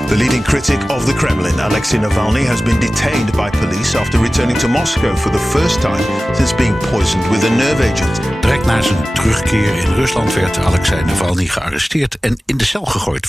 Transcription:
Already playing: D3 C5
0.07 C2 F4, snare, closed hi-hat
0.28 C2 C4 A4, snare, closed hi-hat
0.48 D2 A3 F4, kick, closed hi-hat
0.68 G2 B4 D5, kick, closed hi-hat
0.89 A2 F4, closed hi-hat
0.99 A1
1.09 C5, closed hi-hat
1.29 D2 D3 C5, kick, closed hi-hat
1.50 C2 F4, kick, snare, closed hi-hat
1.70 C2 C4 A4, snare, closed hi-hat
1.91 D2 A3 F4, closed hi-hat
2.11 G2 B4 D5, kick, closed hi-hat
2.31 A2 F4, kick, closed hi-hat
2.41 A1
2.50 C5, closed hi-hat
2.71 A1 A2 C5, kick, closed hi-hat
2.92 G1 G4, closed hi-hat
3.12 G1 C4 A4, snare, closed hi-hat
3.33 A1 A3 G4, kick, closed hi-hat
3.53 D2 B4 D5, kick, snare, closed hi-hat
3.74 E3 E4, snare, closed hi-hat
3.84 F1 G4
3.94 B4 C5, snare, closed hi-hat
4.14 E1 E3 A3 D4 E4 A4 D5, kick, closed hi-hat
4.35 D2 E4, kick, snare, closed hi-hat
4.54 D2 D4 B4, snare, closed hi-hat
4.75 E1 A3 E4, snare, closed hi-hat
4.96 A1 E3 G4 D5, kick, closed hi-hat
5.16 F3, kick, closed hi-hat
5.27 B1
5.37 G3 C5, closed hi-hat
5.56 A1 A2 E3 A3 C4 E4 G4 A4 B4, kick, closed hi-hat
5.77 A3 C4 E4 C5, kick, closed hi-hat
5.88 G2
5.97 A2 E3 A3 C4 E4 C5, snare, closed hi-hat
6.08 G2
6.18 A3 C4 E4 G4 E5, closed hi-hat
6.29 A1
6.39 A4 B4, kick, closed hi-hat
6.59 A1 E3 B4, kick, closed hi-hat
6.80 C2 E3 A3 C4 E4 G4, snare, closed hi-hat
7.00 A1 A2 E3 A3 C4 E4 G4 A4, kick, closed hi-hat
7.20 A3 C4 E4, snare, closed hi-hat
7.24 C4
7.31 G2
7.40 A2 E3 A3 C4 E4 C5, snare, closed hi-hat
7.51 G2
7.60 A3 C4 E4 E5, snare, closed hi-hat
7.64 C4
7.71 A1
7.81 C4 G4, kick, snare, closed hi-hat
8.02 A1 E3 B4, kick, closed hi-hat
8.22 C2 E3 A3 C4 E4 A4, closed hi-hat
8.33 G4
8.42 F1 F3 A3 C4 F4 A4 B4, kick, closed hi-hat
8.63 A3 C4 F4 C5, kick, closed hi-hat
8.74 D2
8.83 F3 A3 C4 F4 C5, snare, closed hi-hat
8.94 D2
9.03 A3 C4 F4 E5, closed hi-hat
9.14 F1
9.25 A4 B4, kick, closed hi-hat
9.45 F1 C3 B4, kick, closed hi-hat
9.65 A1 F3 A3 C4 F4, snare, closed hi-hat
9.85 F1 F3 A3 C4 F4 A4, kick, closed hi-hat
9.89 F4
10.06 A3 C4 F4, closed hi-hat
10.16 D2
10.25 F3 A3 C4 F4 C5, snare, closed hi-hat
10.36 D2
10.46 A3 C4 F4 E5, closed hi-hat
10.57 F1
10.68 F4, kick, closed hi-hat
10.88 F1 C3 B4, kick, closed hi-hat
11.08 G2 F3 A3 C4 F4, snare, closed hi-hat
11.27 C3

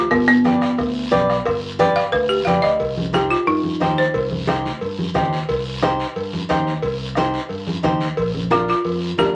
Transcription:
Already playing: F4
0.11 G1 B3, bombo low, bombo rim, cowbell, high conga, long guiro
0.28 B3
0.44 G4 B4 D5, bombo rim, cowbell, high conga, short guiro
0.61 bombo rim, short guiro
0.78 D2, bombo low, bombo rim, cowbell, high conga, long guiro
1.11 B1 G4 B4 D5, bombo low, bombo rim, cowbell, high conga, short guiro
1.30 bombo rim, short guiro
1.45 G1, bombo low, bombo rim, cowbell, high conga, long guiro
1.79 G4 B4 D5, bombo rim, cowbell, high conga, short guiro
1.96 F5, bombo rim, short guiro
2.12 D2 B4, bombo low, bombo rim, cowbell, high conga, long guiro
2.29 G4
2.45 F2 G4 B4 D5 F5, bombo rim, cowbell, high conga, low conga, short guiro
2.62 D2 D#5, bombo rim, short guiro
2.80 C2, bombo low, cowbell, high conga, long guiro
2.97 high conga
3.13 D#4 G4 C5, bombo rim, cowbell, high conga, short guiro
3.30 F4, short guiro
3.47 G2 D#4, cowbell, high conga, long guiro
3.64 high conga
3.80 D#2 D#4 G4 C5, bombo low, bombo rim, cowbell, high conga, short guiro
3.98 C5, short guiro
4.14 C2, bombo low, cowbell, high conga, long guiro
4.31 high conga
4.47 D#4 G4 C5, bombo rim, cowbell, high conga, short guiro
4.65 low conga, short guiro
4.81 G2, cowbell, high conga, long guiro
4.99 high conga
5.14 D#2 D#4 G4 C5, bombo low, bombo rim, cowbell, high conga, low conga, low timbale, short guiro
5.33 short guiro
5.49 C2, bombo low, cowbell, high conga, long guiro
5.82 D#4 G4 C5, bombo rim, cowbell, high conga, short guiro
6.00 short guiro
6.16 G2, cowbell, high conga, long guiro
6.33 high conga
6.49 D#2 D#4 G4 C5, bombo low, bombo rim, cowbell, high conga, short guiro
6.67 short guiro
6.82 C2, bombo low, cowbell, high conga, long guiro
7.15 D#4 G4 C5, bombo rim, cowbell, high conga, short guiro
7.34 short guiro
7.49 G2, cowbell, high conga, long guiro
7.67 high conga
7.83 D#2 D#4 G4 C5, bombo low, bombo rim, cowbell, high conga, low conga, short guiro
8.00 short guiro
8.17 A#1, bombo low, cowbell, high conga, long guiro
8.34 high conga
8.50 D4 F4 A#4, bombo rim, cowbell, high conga, short guiro
8.68 F4, short guiro
8.85 F2, cowbell, high conga, long guiro
9.18 D2 D4 F4 G4 A#4, bombo low, bombo rim, cowbell, high conga, low timbale, short guiro

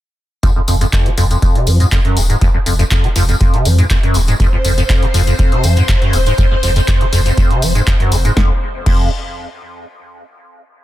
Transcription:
0.43 F2, kick, closed hi-hat, tambourine
0.56 F2
0.68 F1 F2, open hi-hat, tambourine
0.81 F2, closed hi-hat, tambourine
0.93 F2, kick, clap, closed hi-hat
1.06 D#3, closed hi-hat
1.17 F1 F2, open hi-hat, tambourine
1.31 F2, closed hi-hat, tambourine
1.42 F2, kick, closed hi-hat, tambourine
1.55 C3, closed hi-hat
1.67 F2 F3, open hi-hat, tambourine
1.80 G#2, closed hi-hat, tambourine
1.91 F2, kick, clap, closed hi-hat, tambourine
2.05 F#2, closed hi-hat
2.17 D#1 D#2, open hi-hat, tambourine
2.30 G#2, closed hi-hat, tambourine
2.41 F2, kick, closed hi-hat, tambourine
2.54 F2
2.66 F1 F2, open hi-hat, tambourine
2.79 F2, closed hi-hat, tambourine
2.91 F2, kick, clap, closed hi-hat
3.04 D#3, closed hi-hat
3.16 F1 F2, open hi-hat, tambourine
3.29 F2, closed hi-hat, tambourine
3.41 F2, kick, closed hi-hat
3.54 C3, closed hi-hat
3.65 F2 F3, open hi-hat, tambourine
3.78 G#2, closed hi-hat, tambourine
3.90 F2, kick, clap, closed hi-hat, tambourine
4.03 F#2, closed hi-hat
4.14 D#1 D#2, open hi-hat, tambourine
4.27 G#2, closed hi-hat, tambourine
4.40 F2 C5, kick, closed hi-hat, tambourine
4.53 F2
4.65 F1 F2, open hi-hat, tambourine
4.78 F2, closed hi-hat, tambourine
4.89 F2, kick, clap, closed hi-hat
5.02 D#3, closed hi-hat
5.14 F1 F2, open hi-hat, tambourine
5.27 F2, closed hi-hat, tambourine
5.38 F2, kick, closed hi-hat, tambourine
5.52 C3, closed hi-hat
5.64 F2 F3, open hi-hat, tambourine
5.76 G#2, closed hi-hat, tambourine
5.88 F2, kick, clap, closed hi-hat, tambourine
6.02 F#2, closed hi-hat
6.13 D#1 D#2, open hi-hat, tambourine
6.26 G#2, closed hi-hat, tambourine
6.38 F2, kick, closed hi-hat, tambourine
6.51 F2
6.63 F1 F2, open hi-hat, tambourine
6.76 F2, closed hi-hat, tambourine
6.88 F2, kick, clap, closed hi-hat
7.01 D#3, closed hi-hat
7.13 F1 F2, open hi-hat, tambourine
7.26 F2, closed hi-hat, tambourine
7.37 F2, kick, closed hi-hat, tambourine
7.51 C3, closed hi-hat
7.62 F1 F3, open hi-hat, tambourine
7.75 G#2, closed hi-hat, tambourine
7.87 F2, kick, clap, closed hi-hat
8.00 F#2, closed hi-hat
8.12 F1 D#2, open hi-hat, tambourine
8.25 G#2, closed hi-hat, tambourine
8.37 F1 F2, kick, snare
8.86 F1 F2, kick, crash

